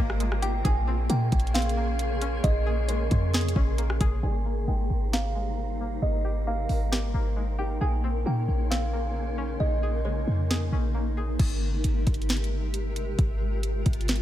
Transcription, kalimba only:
0.00 0.39 F5 medium
0.42 0.64 G5 medium
0.65 1.07 G#5 loud
1.10 1.52 G5 medium
1.54 1.96 F5 medium
2.44 2.86 D#5 loud
2.88 4.19 C#5 medium
4.23 4.65 G#5 loud
4.68 5.10 G5 medium
5.13 5.55 F5 medium
6.02 6.44 D#5 medium
6.47 7.55 F5 medium
7.59 7.80 G5 medium
7.81 8.23 G#5 medium
8.27 8.68 G5 medium
8.71 9.13 F5 medium
9.60 10.02 D#5 medium
10.05 11.35 C#5 medium

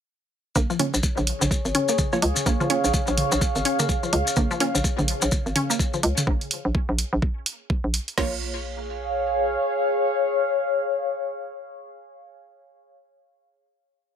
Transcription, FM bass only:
0.56 0.66 A#1 loud
0.94 1.01 A#1 medium
1.18 1.33 A#1 loud
1.41 1.48 A#1 loud
1.65 1.72 G#1 medium
2.22 2.32 C#2 loud
2.46 2.56 A#1 loud
2.84 2.91 A#1 medium
3.08 3.23 A#1 loud
3.32 3.39 A#1 loud
3.56 3.62 G#1 medium
4.13 4.23 C#2 loud
4.37 4.47 A#1 loud
4.75 4.81 A#1 medium
4.98 5.14 A#1 loud
5.22 5.29 A#1 loud
5.46 5.53 G#1 medium
6.03 6.13 C#2 loud
6.27 6.37 A#1 loud
6.65 6.72 A#1 medium
6.89 7.04 A#1 loud
7.13 7.20 A#1 loud
7.84 8.00 A#1 medium
8.18 9.56 A#1 loud

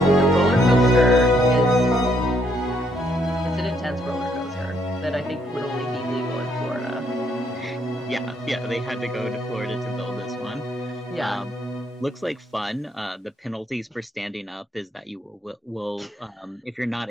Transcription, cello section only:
0.00 0.47 F#2 medium
0.57 1.28 B2 medium
1.38 2.08 B2 medium
2.18 2.86 B2 medium
2.95 3.63 E2 soft
3.72 4.39 F2 soft
4.47 5.14 F#2 soft
5.23 5.91 B2 soft
5.99 6.67 B2 soft
6.77 7.47 B2 soft
7.56 8.30 B2 soft
8.40 11.74 B2 soft

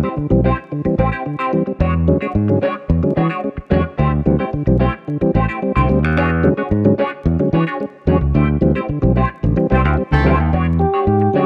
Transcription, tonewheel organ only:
0.03 0.09 G3 soft
0.03 0.09 C4 soft
0.17 0.27 D3 medium
0.30 0.41 E3 medium
0.30 0.41 G3 medium
0.30 0.41 C4 loud
0.44 0.50 G3 soft
0.44 0.50 C4 soft
0.72 0.82 D3 medium
0.85 0.95 E3 medium
0.85 0.95 G3 medium
0.85 0.95 C4 medium
0.99 1.04 G3 soft
0.99 1.04 C4 soft
1.26 1.36 D3 medium
1.53 1.63 E3 medium
1.53 1.63 G3 medium
1.53 1.63 C4 loud
1.67 1.72 G3 soft
1.67 1.72 C4 soft
2.08 2.18 D3 medium
2.08 2.18 F#3 medium
2.08 2.18 G#3 medium
2.08 2.18 C#4 loud
2.22 2.27 G#3 soft
2.22 2.27 C#4 soft
2.49 2.59 D3 medium
2.49 2.59 F#3 medium
2.49 2.59 G#3 medium
2.49 2.59 C#4 medium
2.63 2.68 G#3 soft
2.63 2.68 C#4 soft
3.03 3.13 D3 medium
3.03 3.13 F#3 medium
3.03 3.13 G#3 medium
3.03 3.13 C#4 medium
3.17 3.22 G#3 soft
3.17 3.22 C#4 soft
3.44 3.49 G#3 soft
3.44 3.49 C#4 soft
3.71 3.81 D3 medium
3.71 3.81 F#3 medium
3.71 3.81 G#3 medium
3.71 3.81 C#4 medium
3.98 4.09 D3 medium
4.26 4.36 E3 medium
4.26 4.36 G3 medium
4.26 4.36 C4 loud
4.40 4.45 G3 soft
4.40 4.45 C4 medium
4.53 4.63 D3 medium
4.67 4.77 E3 medium
4.67 4.77 G3 medium
4.67 4.77 C4 loud
4.80 4.86 G3 soft
4.80 4.86 C4 soft
5.08 5.18 D3 medium
5.21 5.31 E3 medium
5.21 5.31 G3 medium
5.21 5.32 C4 medium
5.35 5.40 G3 soft
5.35 5.40 C4 medium
5.62 5.72 G3 medium
5.62 5.72 C4 medium
5.76 5.86 D3 medium
5.89 5.99 G3 medium
5.89 5.99 C4 medium
6.43 6.54 D3 medium
6.43 6.54 F#3 medium
6.43 6.54 G#3 medium
6.43 6.54 C#4 loud
6.57 6.63 G#3 soft
6.57 6.63 C#4 soft
6.84 6.95 D3 medium
6.84 6.95 F#3 medium
6.84 6.95 G#3 medium
6.84 6.95 C#4 loud
6.99 7.04 G#3 soft
6.99 7.04 C#4 soft
7.39 7.49 D3 medium
7.39 7.49 F#3 medium
7.39 7.49 G#3 medium
7.39 7.50 C#4 medium
7.53 7.58 G#3 soft
7.53 7.58 C#4 soft
7.80 7.86 G#3 soft
7.80 7.86 C#4 soft
8.07 8.17 D3 medium
8.07 8.17 F#3 medium
8.07 8.17 G#3 medium
8.07 8.18 C#4 medium
8.35 8.45 D3 medium
8.61 8.71 E3 medium
8.61 8.72 G3 medium
8.61 8.72 C4 loud
8.76 8.81 G3 soft
8.76 8.81 C4 soft
8.89 8.99 D3 medium
9.02 9.12 E3 medium
9.02 9.13 G3 medium
9.02 9.13 C4 medium
9.16 9.22 G3 soft
9.16 9.22 C4 soft
9.43 9.53 D3 medium
9.56 9.67 E3 medium
9.56 9.67 G3 medium
9.56 9.67 C4 medium
9.70 9.76 G3 soft
9.70 9.76 C4 soft
9.97 10.03 G3 soft
9.97 10.03 C4 medium
10.11 10.21 D3 medium
10.24 10.35 E3 medium
10.24 10.35 G3 medium
10.24 10.35 C4 medium
10.79 11.46 G4 loud
11.33 11.46 D3 medium
11.33 11.46 F#3 medium
11.33 11.46 G#3 medium
11.33 11.46 C#4 medium

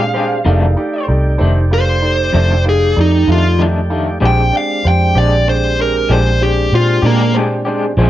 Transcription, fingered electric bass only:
0.00 0.42 A#2 medium
0.46 0.75 F1 medium
1.09 1.37 C2 medium
1.41 2.30 F1 medium
2.34 2.93 F1 medium
2.97 3.26 F2 medium
3.28 4.18 F2 medium
4.22 4.51 A#1 medium
4.85 5.14 F2 medium
5.15 6.06 A#1 medium
6.10 6.68 A#1 medium
6.72 7.01 A#2 medium
7.03 7.93 A#2 medium
7.97 8.10 A#1 medium

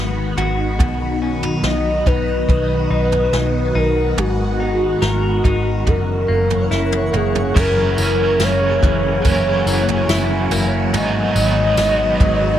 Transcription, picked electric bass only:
0.00 0.32 G#1 medium
0.37 0.80 G#1 medium
0.80 1.54 B1 medium
1.63 2.00 B1 medium
2.06 2.43 B1 medium
2.49 2.86 B1 medium
2.90 3.28 B1 medium
3.33 3.70 B1 medium
3.75 4.12 B1 medium
4.17 4.92 G#1 medium
5.02 5.39 G#1 medium
5.45 5.82 G#1 medium
5.87 6.24 F#1 medium
6.29 6.66 F#1 medium
6.71 7.08 F#1 medium
7.13 7.50 F#1 medium
7.56 7.93 F#1 loud
7.98 8.35 F#1 medium
8.39 8.77 F#1 medium
8.83 9.20 F#1 medium
9.25 9.62 F#1 medium
9.66 10.03 F#1 medium
10.08 10.46 F#1 medium
10.51 10.93 F#1 loud
10.93 11.30 G#1 loud
11.35 11.73 G#1 loud
11.77 12.15 G#1 loud
12.20 12.57 G#1 loud

